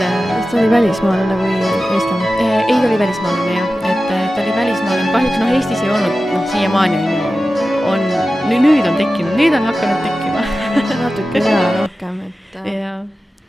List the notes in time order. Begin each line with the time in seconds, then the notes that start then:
Already playing: B3
0.00 E1 E2 E4 G#4 G#5
0.29 E4 G#4 F#5
0.56 E1 E2 E4 G#4 E5
0.70 D#5
0.84 E4 G#4 C#5
1.11 E1 E2 E4 G#4 B4
1.37 E4 G#4 E5
1.61 C#4 E4 A4
1.65 A1 A2 E4 C#6
1.80 D#6
1.92 E4 A4 C#6
2.20 A1 A2 E4 A4 B5
2.47 E4 A4 A5
2.70 D4 E4 G#4
2.74 E1 E2 G#4 G#5
2.88 A5
3.01 D4 G#4 B5
3.24 C#4 E4 A4
3.28 A1 A2 C#4 A4 C#6
3.56 C#4 A4 B5
3.82 A1 A2 C#4 A4 A5
3.96 G#5
4.09 C#4 A4 F#5
4.36 A1 A2 C#4 A4 E5
4.64 C#4 A4 A5
4.86 C#4 F#4 A4
4.90 F#1 F#2 C#4 A4 G#5
5.04 A5
5.17 C#4 A4 G#5
5.43 F#1 F#2 C#4 A4 F#5
5.71 C#4 A4 E5
5.94 B2 D4 F#4 B4
5.98 B1 B2 B4 D5
6.12 E5
6.24 D4 B4 F#5
6.48 G#1 D4 E4 B4
6.52 G#2 B4 G#5
6.79 D4 B4 F#5
7.06 G#1 G#2 D4 B4 E5
7.20 D5
7.32 D4 B4 C#5
7.55 A2 C#4 A4
7.60 A1 A2 C#4 A4 B4
7.87 C#4 A4 E5
8.09 C#4 A4
8.14 F#1 F#2 C#4 A4 F#5
8.27 G#5
8.41 F#5
8.68 G#1 G#2 E5
8.95 D5
9.23 F#1 F#2 C#4 A4 C#5
9.37 B4
9.51 A4
9.73 C#4 E4 A4
9.78 E1 E2 C#4 A4 F#5
10.34 C#2 C#4 A4 E5
10.85 B3 E4 G#4
10.89 E1 E2 B3 G#4
11.40 C#4 E4 A4
11.45 A1 A2 C#4 E4 A4 E5
11.59 F#4 A4 F#5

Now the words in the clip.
Äh, kas ta oli välismaalane või eestlane? Äh, ei, ta oli välismaalane jah ah., et, et oli välismaalane, kahjuks noh, Eestis ei olnud noh, siiamaani on ju, on, nüüd on tekkinud, nüüd on hakanud tekkima natuke jaa, rohkem, et äh, ja.